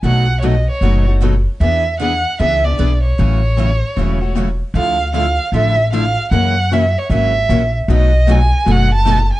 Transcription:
X:1
M:4/4
L:1/16
Q:"Swing" 1/4=153
K:Dlyd
V:1 name="Violin"
f3- f/2 c/2 ^d2 c4 z6 | e4 f4 e2 d4 c2- | c12 z4 | =f4 f4 e4 f4 |
f4 e2 c2 e6 z2 | ^d4 g4 f2 a4 g2 |]
V:2 name="Steel-string acoustic guitar"
[B,,F,A,^DFB]2 z2 [B,,F,A,DFB]2 z2 [B,,F,A,DFB]2 z2 [B,,F,A,DFB]2 z2 | [E,B,DGB]2 z2 [E,B,DGB]2 z2 [E,B,DGB]2 z2 [E,B,DGB]2 z2 | [C,F,CE]2 z2 [C,F,CE]2 z2 [C,F,CE]2 z2 [C,F,CE]2 z2 | [D,=F,EA]2 z2 [D,F,EA]2 z2 [D,F,EA]2 z2 [D,F,EA]2 z2 |
[F,CE^A]2 z2 [F,CEA]2 z2 [F,CEA]2 z2 [F,CEA]2 z2 | [B,,F,A,^DFB]2 z2 [B,,F,A,DFB]2 z2 [B,,F,A,DFB]2 z2 [B,,F,A,DFB]2 z2 |]
V:3 name="Steel-string acoustic guitar"
[B,,F,A,^DF]2 z2 [B,,F,A,DF]2 z2 [B,,F,A,DF]2 [A,DF]2 [B,,F,A,DF]2 z2 | [E,B,DG]2 z2 [E,B,DG]2 z2 [E,B,DG]2 [B,DG]2 [E,B,DG]2 z2 | [C,E,A,CF]2 z2 [C,E,A,CF]2 z2 [C,E,A,CF]2 [A,CF]2 [C,E,A,CF]2 z2 | [D,=F,A,E]2 z2 [D,F,A,E]2 z2 [D,F,A,E]2 z2 [D,F,A,E]2 z2 |
[C,E,^A,CF]2 z2 [C,E,A,CF]2 z2 [C,E,A,CF]2 z2 [C,E,A,CF]2 z2 | [B,,F,A,^DF]2 z2 [B,,F,A,DF]2 z2 [B,,F,A,DF]2 z2 [B,,F,A,DF]2 z2 |]
V:4 name="Upright bass" clef=bass
B,,,8 F,,,8 | E,,8 C,,4 B,,,4 | A,,,8 E,,,8 | D,,8 A,,,8 |
F,,8 G,,,4 ^A,,,4 | B,,,8 F,,,8 |]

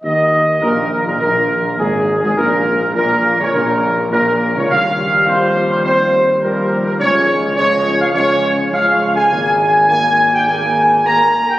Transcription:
X:1
M:4/4
L:1/16
Q:1/4=104
K:Ab
V:1 name="Trumpet section"
e4 B3 B B4 A3 A | B4 B3 d B4 B3 d | f4 c3 c c4 B3 B | d4 d3 f d4 f3 a- |
a4 a3 g a4 b3 g |]
V:2 name="French horn section"
E4 B,3 B, B,4 A,3 A, | B,4 B,3 D B,4 B,3 D | F4 C3 C C4 B,3 B, | D4 D3 F D4 F3 A- |
A4 A3 G A4 B3 G |]
V:3 name="Trombone section" clef=bass
E,4 B,,3 B,, B,,4 A,,3 A,, | B,,4 B,,3 D, B,,4 B,,3 D, | [F,G,]12 [F,G,]4 | [F,A,]4 [F,A,]4 [F,A,]4 [F,A,]4 |
[E,B,]4 [E,B,]4 [E,B,]4 [E,B,]4 |]
V:4 name="Tuba" clef=bass
E,,4 B,,,3 B,,, B,,,4 A,,,3 A,,, | B,,,4 B,,,3 D,, B,,,4 B,,,3 D,, | E,,16 | D,,16 |
A,,,12- A,,,2 z2 |]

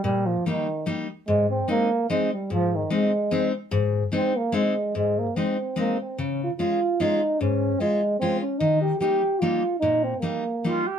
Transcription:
X:1
M:3/4
L:1/8
Q:"Swing" 1/4=147
K:Ab
V:1 name="Flute"
z6 | z6 | z6 | z6 |
z6 | z6 | z6 | z6 |
z4 F G |]
V:2 name="Euphonium"
G, F, E,2 z2 | A, C B,2 A, G, | F, E, A,3 z | z2 C B, A,2 |
A, B, C2 B, C | D F F2 E2 | D2 A,2 C D | E G G2 F2 |
E C B,3 z |]
V:3 name="Steel-string acoustic guitar"
B,,2 [G,B,E] z [G,B,E] z | A,,2 [A,CE] z [A,CE] z | A,,2 [A,CE] z [A,CE] z | A,,2 [A,CE] z [A,CE] z |
A,,2 [A,CE] z [A,CE] z | D,2 [A,DF] z [A,DF] z | A,,2 [A,DF] z [A,DF] z | E,2 [G,B,E] z [G,B,E] z |
B,,2 [G,B,E] z [G,B,E] z |]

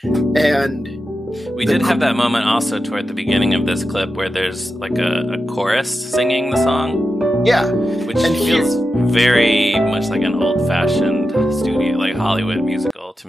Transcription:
X:1
M:4/4
L:1/16
Q:"Swing" 1/4=149
K:Em
V:1 name="Upright piano"
z8 z2 G2 A2 B2- | B z12 z3 | z16 | z12 [F^d]4 |
[Ge]4 z2 [Fd]4 [Fd]6 | [Ec]2 [B,^G]2 [DB]6 z2 [Gd]4 | [Ge]4 z2 [Fd]4 [Fd]6 | [Fc]2 [CA]2 [Fc]6 z4 [DB]2 |]
V:2 name="Upright piano"
[E,,B,,G,A,DF]16 | [A,,G,B,C]8 [A,CD]8 | [E,,B,,G,A,DF]16 | [B,,F,A,^D]16 |
E,,4 [G,A,DEF]2 z2 B,,,4 [G,A,DEF]2 z2 | E,,4 [^G,CDE]2 z2 [B,,,B,,]4 [G,CDE]2 z2 | A,,,4 [G,A,B,CD]2 z2 E,,,4 [G,A,B,CD]2 z2 | D,,4 [F,CD]2 z2 [A,,,A,,]4 [F,CD]2 z2 |]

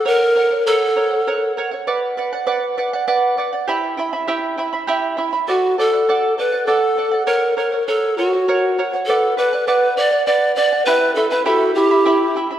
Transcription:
X:1
M:6/8
L:1/16
Q:3/8=67
K:F#phr
V:1 name="Charango"
[^Acf]2 [Acf] [cf] [Acf]2 [Acf] [cf] [Acf]2 [Acf] [cf] | [Bdf]2 [Bdf] [df] [Bdf]2 [Bdf] [df] [Bdf]2 [Bdf] [df] | [EGegb]2 [Eegb] [Eeb] [EGegb]2 [Eegb] [Eeb] [EGegb]2 [Eegb] [Eeb] | [Adf]2 [Adf] [df] [Adf]2 [Adf] [df] [Adf]2 [Adf] [df] |
[^Acf]2 [Acf] [cf] [Acf]2 [Acf] [cf] [Acf]2 [Acf] [cf] | [Bdf]2 [Bdf] [df] [Bdf]2 [Bdf] [df] [Bdf]2 [Bdf] [df] | [EGegb]2 [Eegb] [Eeb] [EGegb]2 [Eegb] [Eeb] [EGegb]2 [Eegb] [Eeb] |]
V:2 name="Pan flute"
^A4 =A6 z2 | z12 | z12 | F2 A4 B2 A4 |
^A2 A2 =A2 F4 z2 | A2 B2 B2 d2 d2 d2 | B2 A B A2 G4 z2 |]
V:3 name="Quena"
z12 | z12 | z12 | z12 |
z12 | z12 | z4 F2 E4 z2 |]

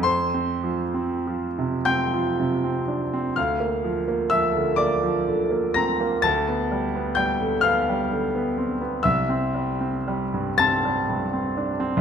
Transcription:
X:1
M:12/8
L:1/16
Q:3/8=42
K:F
V:1 name="Grand piano"
[cc']6 [gg']6 [ff']4 [ee']2 [dd']4 [bb']2 | [aa']4 [gg']2 [ff']6 [ee']6 [aa']6 |]
V:2 name="Grand piano" clef=bass
F,, C F, C F, C, C F, C, C D C D,, B, F, B, F, D, B, F, D, B, C B, | D,, =B, G, B, G, D, B, G, D, B, C B, C,, C G, C G, G,, C G, G,, C D C |]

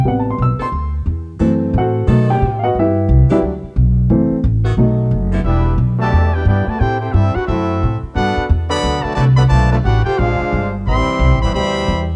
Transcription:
X:1
M:4/4
L:1/8
Q:"Swing" 1/4=178
K:Em
V:1 name="Trumpet section"
z8 | z8 | z8 | z8 |
[DGBe]2 z [Gdea]2 [EBdg] [EBdg] [FBda] | [EAcg] [EAcg] [CGAe] [DGBf] [CFAe]3 z | [DABf]2 z [Adfb]2 [FBda] [FBda] [Adfb] | [=FBda] [FBda] [DGB^f] [=FAcg] [D^G^B^e]3 z |
[Gebc']3 [Gceb] [Gceb]3 z |]
V:2 name="Upright piano"
(3f a c' e' c'2 z3 | z2 [FAcf]3 [Gg]2 [FB^d=f^f] | [EGBe]3 [EGBe] z4 | z8 |
z8 | z8 | z8 | z8 |
z8 |]
V:3 name="Upright piano"
[C,G,B,]3 z4 z | [E,A,C]3 z [F,A,^D] z3 | z3 [F,G,D] z4 | [E,A,C] z3 [F,A,^D]3 z |
z8 | z8 | z8 | z8 |
z8 |]
V:4 name="Saxophone section"
z3 [G,B,CA] z4 | [F,CEA] z3 [^D,B,^DA]3 z | z3 [E,B,DG] z4 | z3 [^D,A,B,F] z3 [=D,G,B,E] |
z8 | z8 | z8 | z8 |
z8 |]
V:5 name="Trombone section"
z8 | z8 | z8 | z8 |
[G,B,E]2 z [B,,D,A,]2 [B,DG] [B,DG] A, | [CEG] [CEG] [G,CE] F [A,CE]3 z | [B,DF]2 z [D,F,B,]2 [D,F,A,] [D,F,A,] [D,F,B,] | [D,=F,A,] [D,F,A,] ^F G [^G,D^E]3 z |
[E,G,C]3 [E,G,B,] [B,,E,G,]3 z |]
V:6 name="Upright bass" clef=bass
A,,,2 B,,, z D,,2 E,,2 | F,,2 A,,2 B,,2 A,,2 | G,,2 C,, z D,, z B,,,2 | F,,, z A,,,2 B,,,2 F,,,2 |
E,,,2 B,,,2 E,,2 G,, z | A,,2 G,, z F,,2 A,, z | G,, z E,,2 D,, z C,,2 | B,,,2 A,,, z ^A,,, z G,,,2 |
A,,, z (3C,, A,,, G,,, D,,2 E,,2 |]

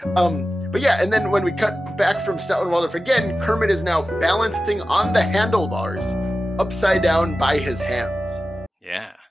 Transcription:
X:1
M:3/4
L:1/8
Q:1/4=63
K:Bmix
V:1 name="Grand piano"
c2 f2 e2 | =d2 B g f2 | =d2 e2 d2 |]
V:2 name="Grand piano" clef=bass
F,,2 C,4 | E,,2 [FG]2 [F,,Dc]2 | B,,,2 F,,4 |]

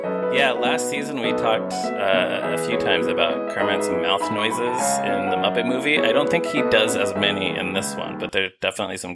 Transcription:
X:1
M:4/4
L:1/8
Q:"Swing" 1/4=203
K:E
V:1 name="Grand piano"
[ABd] B c [DFB]4 z | [ABd] c2 f e d c d | [GBe]2 [EGc] [EGB]2 c d e | [GBd] [GBe]3 [egb] c' b a |
[c^eg]2 [Bce] [^Acf]4 z | [EGc] [EGB]2 e [ABd] c [DFB] d | [GBe]6- [GBe] z |]
V:2 name="Grand piano" clef=bass
F,,2 [A,B,D]2 B,,2 [A,B,D]2 | [B,,,B,,]2 [F,,,F,,]2 [A,B,F]2 [B,,,B,,]2 | E,,2 [G,B,]2 B,,2 [G,B,E]2 | G,,2 [G,B,E]2 G,,2 [=D,,,=D,,]2 |
C,,2 [B,C^E]2 F,,2 [^A,C=E]2 | B,,2 [G,B,E]2 B,,2 [A,B,C]2 | E,,2 [D,,,D,,]2 C,,2 [D,,,D,,]2 |]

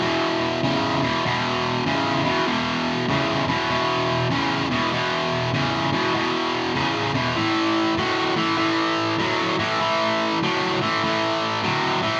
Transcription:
X:1
M:4/4
L:1/8
Q:"Swing" 1/4=98
K:A
V:1 name="Distorted electric guitar" clef=bass
[E,,B,,]2 [E,,C,] [E,,B,,] [E,,B,,]2 [E,,C,] [E,,B,,] | [E,,B,,]2 [E,,C,] [E,,B,,] [E,,B,,]2 [E,,C,] [E,,B,,] | [E,,B,,]2 [E,,C,] [E,,B,,] [E,,B,,]2 [E,,C,] [E,,B,,] | [A,,E,]2 [A,,F,] [A,,E,] [A,,E,]2 [A,,F,] [A,,E,] |
[A,,E,]2 [A,,F,] [A,,E,] [A,,E,]2 [A,,F,] [A,,E,] |]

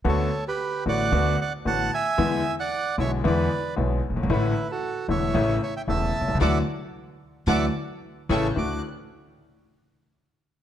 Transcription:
X:1
M:4/4
L:1/16
Q:1/4=113
K:D
V:1 name="Violin section"
z16 | z16 | z16 | [fad']2 z6 [fad']2 z4 [gac']2 |
f'2 z12 z2 |]
V:2 name="Bandoneon"
[Ac]3 [GB]3 [df]4 [df]2 [fa]2 [e^g]2- | [e^g]3 [df]3 [ce]2 [Bd]4 z4 | [EB]3 [FA]3 [ce]4 [ce] [eg] [ea]4 | [def]2 z6 [def]2 z4 [Ace]2 |
d'2 z12 z2 |]
V:3 name="Grand piano" clef=bass
[D,,D,A,B,F]2 z4 [A,,,A,,D,A,B,F]2 [D,,D,A,B,F]2 z2 [A,,,A,,D,A,B,F]2 z2 | [E,,D,E,^G,B,E]2 z4 [B,,,B,,D,G,B,E]2 [E,,D,E,G,B,E]2 z2 [B,,,B,,D,G,B,E]2 z/2 F,,,/2 =G,,,/2 ^G,,,/2 | [A,,,A,,D,E,A,E]2 z4 [E,,,E,,D,E,A,E]2 [A,,,A,,C,E,A,E]2 z2 [E,,,E,,C,E,A,E]2 z/2 B,,,/2 =C,,/2 ^C,,/2 | [D,E,F,]2 z6 [D,E,F,]2 z4 [A,,C,E,]2 |
[D,,DEF]2 z12 z2 |]
V:4 name="Upright bass" clef=bass
D,,3/2 z4 z/2 A,,,3/2 z/2 D,,3/2 z2 z/2 A,,,3/2 z2 z/2 | E,,3/2 z4 z/2 B,,,3/2 z/2 E,,3/2 z2 z/2 B,,,3/2 z F,,,/2 G,,,/2 ^G,,,/2 | A,,,3/2 z4 z/2 E,,,3/2 z/2 A,,,3/2 z2 z/2 E,,,3/2 z B,,,/2 =C,,/2 ^C,,/2 | D,,3/2 z6 z/2 D,,3/2 z4 z/2 A,,,3/2 z/2 |
D,,2 z12 z2 |]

